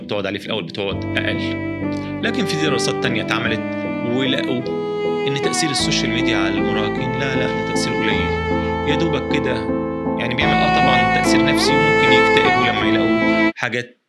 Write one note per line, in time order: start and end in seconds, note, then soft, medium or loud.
0.00 0.94 B2 soft
0.00 0.46 E3 soft
0.00 0.47 G3 soft
0.00 0.46 B3 soft
0.46 0.87 E3 soft
0.46 0.87 G3 soft
0.46 0.87 B3 soft
0.90 1.33 G1 soft
0.90 1.34 G2 soft
0.90 1.85 E4 medium
1.34 1.77 D3 soft
1.34 1.78 G3 soft
1.34 1.78 B3 soft
1.81 2.22 D3 soft
1.81 2.22 G3 soft
1.81 2.22 B3 soft
1.81 2.25 D4 medium
2.25 2.63 D3 soft
2.25 2.64 G3 soft
2.25 2.63 B3 soft
2.25 3.08 G4 medium
2.66 3.01 D3 soft
2.66 3.01 G3 soft
2.66 3.01 B3 soft
3.05 3.40 D3 soft
3.05 3.40 G3 soft
3.05 3.41 B3 soft
3.05 3.47 E4 medium
3.45 3.83 G#2 medium
3.45 4.26 D4 medium
3.85 4.21 E3 soft
3.85 4.21 B3 soft
4.24 4.62 E3 soft
4.24 4.61 B3 soft
4.24 4.62 E4 medium
4.63 5.01 E3 soft
4.63 5.01 B3 soft
4.63 5.45 G#4 medium
5.05 5.40 E3 soft
5.05 5.40 B3 soft
5.42 5.77 E3 soft
5.42 5.78 B3 soft
5.42 5.80 F#4 medium
5.79 6.18 A1 medium
5.79 6.18 A2 medium
5.79 6.59 E4 medium
6.19 6.54 E3 soft
6.19 6.54 A3 soft
6.19 6.55 C4 soft
6.57 6.93 E3 soft
6.57 6.93 A3 soft
6.57 6.93 C4 soft
6.57 6.99 G4 medium
6.96 7.32 E3 soft
6.96 7.32 A3 soft
6.96 7.32 C4 soft
6.96 10.05 A4 medium
7.34 7.70 E3 soft
7.34 7.70 A3 soft
7.34 7.71 C4 medium
7.74 8.09 E3 soft
7.74 8.09 A3 soft
7.74 8.09 C4 medium
8.11 8.49 E2 medium
8.50 8.86 E3 soft
8.50 8.86 A3 soft
8.50 8.86 C4 medium
8.89 9.25 E3 medium
8.89 9.25 A3 medium
8.89 9.25 C4 medium
9.30 9.64 E3 medium
9.30 9.65 A3 medium
9.30 9.65 C4 medium
9.68 10.02 E3 medium
9.68 10.02 A3 soft
9.68 10.02 C4 medium
10.05 10.39 E3 medium
10.05 10.39 A3 medium
10.05 10.39 C4 medium
10.41 10.80 A1 medium
10.41 10.81 A2 medium
10.41 11.26 F#4 loud
10.82 11.22 E3 medium
10.82 11.22 A3 medium
10.82 11.22 C4 medium
11.24 11.64 E3 medium
11.24 11.64 A3 medium
11.24 11.64 C4 medium
11.24 11.68 E4 loud
11.67 12.03 E3 medium
11.67 12.03 A3 medium
11.67 12.03 C4 medium
11.67 12.46 A4 loud
12.06 12.40 E3 medium
12.06 12.40 A3 medium
12.06 12.41 C4 medium
12.42 12.78 E3 medium
12.42 12.78 A3 medium
12.42 12.78 C4 medium
12.42 12.75 F#4 loud
12.76 12.82 F#4 medium
12.81 13.20 A2 medium
12.81 13.53 E4 loud
13.21 13.53 E3 soft
13.21 13.53 A3 medium
13.21 13.53 C4 medium